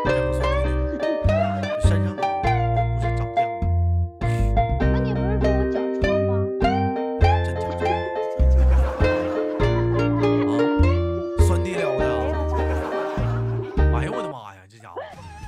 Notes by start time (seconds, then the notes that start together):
0.05 C2 D#4 G4 C5 D5
0.09 C5
0.40 D#4 G4 D5
0.64 D#4 G4 C5 D5
1.00 D#4 G4 D5 D#5
1.24 G2
1.29 F5
1.63 D#5
1.83 G2 D#4 G4 C5 D5
2.06 D5
2.18 D#4 G4 D5
2.22 G5
2.43 A#1 F4 A#4 D5 F5
2.76 F4 A#4 F5
3.02 F4 A#4 D5 F5
3.37 F4 A#4 F5
3.62 F2
4.21 A#1 F4 A#4 D5 F5
4.39 G#1
4.57 A#1 F4 A#4 F5
4.69 C2
4.80 C2 C4 G4 A#4 D#5
5.15 C4 A#4 D#5
5.41 C4 G4 A#4 D#5
5.75 C4 A#4 D#5
6.01 G2 G4 D#5
6.60 G2 C4 G4 A#4 D#5 G5
6.96 C4 A#4 D#5
7.21 F2 F4 A4 C5 D#5 A5
7.56 F4 A4 D#5
7.70 G5
7.80 F4 A4 C5 D#5
7.85 A5
8.15 F4 A4 D#5
8.39 C2
9.00 F2 D#4 F4 A4 C5 D#5
9.04 C5
9.35 F4 A4 D#5
9.60 A#1 F4 G#4 A#4 D5
9.94 D4 F4 G#4 D5
9.99 A#4
10.20 D4 F4 G#4 A#4 D5
10.53 D4 F4 G#4 D5
10.59 A#4
10.79 F2 F4
10.83 D5
11.38 F2 F4 G#4 A#4 D5
11.73 F4 G4 G#4 D5
11.78 D#5
11.99 D#2 D#4 G4 A#4 D#5
12.33 D#4 G4 D#5
12.57 D#4 G4 A#4 D#5
12.92 D#4 G4 D#5
13.17 A#1
13.77 D2 D#4 G4 A#4 D#5
14.12 D#4 G4 D#5